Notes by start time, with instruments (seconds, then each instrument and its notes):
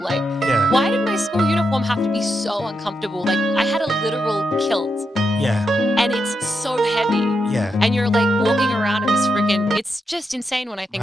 0.09 nylon-string guitar C#3, mandolin D#5
0.42 mandolin E5
0.70 nylon-string guitar G#3 C#4 E4
0.74 mandolin C#5
1.06 mandolin D#5
1.34 nylon-string guitar G#2
1.39 mandolin E5
1.96 nylon-string guitar G#3 C#4 E4
2.59 nylon-string guitar D#3
3.23 nylon-string guitar G#3 C#4 D#4, mandolin C#5
3.87 nylon-string guitar D#3, mandolin D#5
4.51 nylon-string guitar C#4 D#4 G4
5.15 nylon-string guitar G#2, mandolin D#5
5.67 mandolin C#5
5.78 nylon-string guitar G#3 B3 D#4
6.13 mandolin B4
6.42 nylon-string guitar D#3
6.78 mandolin A#4
7.03 mandolin A#4
7.08 nylon-string guitar G#3 B3 D#4, mandolin G#4
7.73 nylon-string guitar G#2
8.06 nylon-string guitar G#3
8.14 mandolin A#4
8.39 nylon-string guitar C4
8.45 mandolin C5 C#5
8.58 mandolin C5
8.71 nylon-string guitar G#3
9.04 nylon-string guitar C4, mandolin D#5
9.36 nylon-string guitar G#3
9.67 nylon-string guitar D#3, mandolin D#5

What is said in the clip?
Like, yeah, why did my school uniform have to be so uncomfortable? Like I had a literal kilt yeah, and it's so heavy. yeah, And you're like walking around in this freaking it's just insane when I think